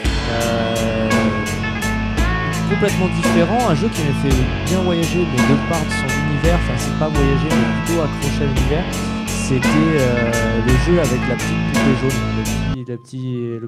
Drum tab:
CC |x-----|------|------|------|
HH |-xxxxx|xxxxxx|xxxxxx|xxxxxx|
SD |---o--|---o--|---o--|---o--|
BD |o-----|o-----|o-----|o-o---|

CC |------|------|
HH |xxxxxx|xxxxxx|
SD |---o--|---o--|
BD |o-----|o-----|